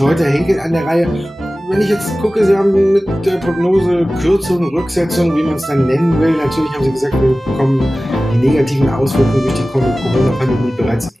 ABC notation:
X:1
M:3/4
L:1/16
Q:1/4=178
K:Am
V:1 name="Bandoneon"
g2 f2 e2 d2 B3 z | d2 e2 f2 a2 g2 f2 | a2 g2 f2 e2 d3 z | e2 f2 g2 b3/2 b/2 a2 z2 |
^f2 ^g2 a2 ^c'2 b2 z2 | c2 d4 e4 A2- | A8 z4 | [K:C] z12 |
z12 | z12 | z12 |]
V:2 name="Violin"
z12 | z12 | z12 | z12 |
z12 | z12 | z2 c'6 a4 | [K:C] c8 e2 d2 |
c2 B2 A6 z2 | d8 f2 e2 | d2 c2 B6 z2 |]
V:3 name="String section"
[DEG]2 z2 [DEG]2 z2 [DEG]2 z2 | [DFB]2 z2 [DFB]2 z2 [DFB]2 z2 | [CEA]2 z2 [CEA]2 z2 [B,E^G]2 z2 | [CGA]2 z2 [CGA]2 z2 [CGA]2 z2 |
[B,^DA]2 z2 [B,DA]2 z2 [B,DA]2 z2 | [CEA]2 z2 [CEA]2 z2 [DE^G]2 z2 | [CGA]2 z2 [CGA]2 z2 [CGA]2 z2 | [K:C] [CEA]2 z2 [CEA]2 z2 [CEA]2 z2 |
[CEA]2 z2 [CEA]2 z2 [CEA]2 z2 | [CDF]2 z2 [CDF]2 z2 [CDF]2 z2 | [CEG]2 z2 [B,GA]2 z2 [B,GA]2 z2 |]
V:4 name="Upright piano" clef=bass
[E,,D,E,G,B,E]2 z2 [B,,,B,,]2 z2 [E,,E,]2 z2 | [D,,D,F,B,F]2 z2 [D,,D,]2 z2 [D,,D,]2 z/2 ^C,,/2 D,,/2 ^D,,/2 | [E,,E,A,CA]2 z2 [E,,E,]2 z2 [E,,E,]2 z2 | [A,,,A,,E,A,CG]2 z2 [E,,,E,,]2 z2 [A,,,A,,]2 z/2 ^G,,,/2 A,,,/2 _B,,,/2 |
[B,,,B,,^D,A,B,^F]2 z2 [^F,,,^F,,]2 z2 [B,,,B,,]2 z/2 ^C,,/2 =D,,/2 ^D,,/2 | [E,,E,A,CA]2 z2 [E,,E,]2 z2 [E,,E,]2 z2 | [A,,,A,,E,A,CG]2 z2 [E,,,E,,]2 z2 [A,,,A,,]2 z2 | [K:C] [C,,C,E,A,CG]2 z2 [G,,,G,,E,A,CG]2 z2 [C,,C,E,A,CG]2 z/2 ^F,,,/2 G,,,/2 _A,,,/2 |
[A,,,A,,E,A,CA]2 z2 [E,,,E,,E,A,CA]2 z2 [A,,,A,,E,A,CA]2 z/2 ^F,,,/2 G,,,/2 _A,,,/2 | [A,,,A,,D,A,CF]2 z2 [A,,,A,,D,A,CF]2 z2 [A,,,A,,D,A,CF]2 z/2 E,,/2 F,,/2 ^F,,/2 | [G,,,G,,E,G,CG]2 z2 [G,,,G,,D,A,B,G]2 z2 [D,,D,A,B,G]2 z/2 A,,,/2 z |]
V:5 name="Double bass" clef=bass
E,,2 z2 B,,,2 z2 E,,2 z2 | D,,2 z2 D,,2 z2 D,,2 D,,2 | E,,2 z2 E,,2 z2 E,,2 z2 | A,,,2 z2 E,,,2 z2 A,,,2 A,,,2 |
B,,,2 z2 ^F,,,2 z2 B,,,2 D,,2 | E,,2 z2 E,,2 z2 E,,2 z2 | A,,,2 z2 E,,,2 z2 A,,,2 z2 | [K:C] C,,2 z2 G,,,2 z2 C,,2 G,,,2 |
A,,,2 z2 E,,,2 z2 A,,,2 G,,,2 | A,,,2 z2 A,,,2 z2 A,,,2 F,,,2 | G,,,2 z2 G,,,2 z2 D,,2 _B,,,2 |]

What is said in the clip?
heute Henkel an der Reihe. Wenn ich jetzt gucke, Sie haben mit der Prognose Kürzung, Rücksetzung, wie man es dann nennen will, natürlich haben Sie gesagt, wir bekommen die negativen Auswirkungen durch die Corona-Pandemie bereits im